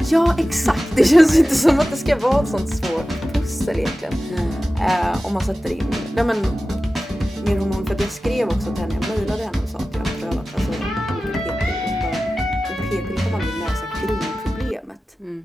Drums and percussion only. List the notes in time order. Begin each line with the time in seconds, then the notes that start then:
0.00 kick, open hi-hat, high conga, low conga
0.15 closed hi-hat
0.26 kick, closed hi-hat
0.41 closed hi-hat
0.52 closed hi-hat
0.66 kick, snare, closed hi-hat, high conga
0.77 snare, closed hi-hat
0.91 closed hi-hat
1.03 open hi-hat, low conga
1.17 closed hi-hat
1.29 kick, closed hi-hat
1.43 snare, closed hi-hat
1.54 closed hi-hat, high conga, low conga
1.68 kick, closed hi-hat
1.80 snare, closed hi-hat
1.94 closed hi-hat
2.06 kick, closed hi-hat, high conga, low conga
2.20 snare, closed hi-hat
2.31 kick, closed hi-hat, high conga
2.46 closed hi-hat
2.58 closed hi-hat
2.71 kick, closed hi-hat, high conga
2.83 snare, closed hi-hat, high conga
2.97 closed hi-hat, high conga
3.09 snare, low conga
3.22 floor tom, low conga
3.34 kick, closed hi-hat
3.49 closed hi-hat
3.60 closed hi-hat, high conga, low conga
3.74 kick, closed hi-hat
3.85 snare, closed hi-hat
3.99 closed hi-hat
4.11 kick, open hi-hat, high conga, low conga
4.26 closed hi-hat
4.37 kick, closed hi-hat
4.51 closed hi-hat
4.62 closed hi-hat
4.77 kick, closed hi-hat, high conga
4.88 snare, closed hi-hat
5.03 closed hi-hat
5.14 open hi-hat, low conga
5.28 closed hi-hat
5.40 kick, closed hi-hat
5.54 closed hi-hat
5.66 closed hi-hat, high conga, low conga
5.80 kick, closed hi-hat
5.92 snare, closed hi-hat
6.06 closed hi-hat
6.17 kick, closed hi-hat, high conga, low conga
6.32 snare, closed hi-hat
6.44 kick, closed hi-hat
6.58 closed hi-hat
6.70 closed hi-hat
6.83 kick, closed hi-hat, high conga
6.95 snare, closed hi-hat
7.09 closed hi-hat
7.20 kick, open hi-hat, low conga
7.35 closed hi-hat
7.46 kick, closed hi-hat
7.60 closed hi-hat
7.72 closed hi-hat, high conga, low conga
7.87 kick, closed hi-hat
7.99 snare, closed hi-hat
8.13 closed hi-hat
8.24 kick, open hi-hat, high conga, low conga
8.39 closed hi-hat
8.50 kick, closed hi-hat
8.64 closed hi-hat
8.76 closed hi-hat
8.90 kick, closed hi-hat, high conga
9.02 snare, closed hi-hat
9.16 closed hi-hat
9.27 open hi-hat, low conga
9.42 closed hi-hat
9.54 kick, closed hi-hat
9.68 closed hi-hat
9.79 closed hi-hat, high conga, low conga
9.93 kick, closed hi-hat
10.05 snare, closed hi-hat
10.20 closed hi-hat
10.31 kick, closed hi-hat, high conga, low conga
10.46 snare, closed hi-hat
10.57 kick, snare, high conga
10.71 snare
10.97 high tom, high conga
11.08 mid tom, low conga
11.23 high conga
11.34 floor tom, low conga
11.49 floor tom
11.60 kick, crash
11.86 closed hi-hat, high conga
12.01 kick, snare
12.13 snare, closed hi-hat
12.27 high conga
12.38 kick, closed hi-hat, low conga
12.53 kick
12.65 closed hi-hat
12.78 low conga
12.91 closed hi-hat
13.16 snare, closed hi-hat, high conga
13.30 high conga
13.42 kick, open hi-hat, low conga
13.68 kick, closed hi-hat
13.95 snare, closed hi-hat
14.08 kick
14.21 snare, closed hi-hat
14.35 high conga
14.46 kick, closed hi-hat, low conga
14.61 kick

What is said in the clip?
Ja exakt! Det känns inte som att det ska vara ett sånt svårt pussel egentligen. Eh, om man sätter in nej men, mer hormon. För att jag skrev också till henne, jag mejlade henne och sa att jag har prövat alltså, olika p-piller. Och hon bara, men p-piller kommer aldrig lösa grundproblemet Mm.